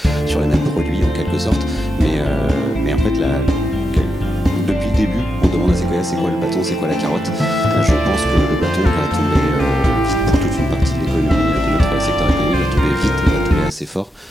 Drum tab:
CC |----------------|----------------|----------------|----------------|
HH |x---x---x---x---|x---x---x---x---|x---x---x---x---|----------------|
SD |----o-------o---|----o-------o---|----o-------o---|--------oo------|
T1 |----------------|----------------|----------------|-----------o----|
T2 |----------------|----------------|----------------|------------o---|
FT |----------------|----------------|----------------|--------------oo|
BD |o---o---o---o---|o---o---o---o---|o---o---o---o-o-|----------------|

CC |x---------------|----------------|----------------|
HH |--o-x-o-x-o-x-o-|x-o-x-o-x-o-x-o-|x-o-x-o-x-o-x-o-|
SD |----o-------o---|----o-------o---|----o-------o---|
T1 |----------------|----------------|----------------|
T2 |----------------|----------------|----------------|
FT |----------------|----------------|----------------|
BD |o---o---o---o---|o---o---o---o---|o---o---o---o-o-|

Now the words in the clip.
sur les mêmes produits en quelque sorte, mais, mais en fait, la, depuis le début, on demande à Sequoia c'est quoi le bâton, c'est quoi la carotte? je pense que le bâton va tomber euh, vite pour toute une partie de l'économie, de notre secteur économique, va tomber vite et va tomber assez fort.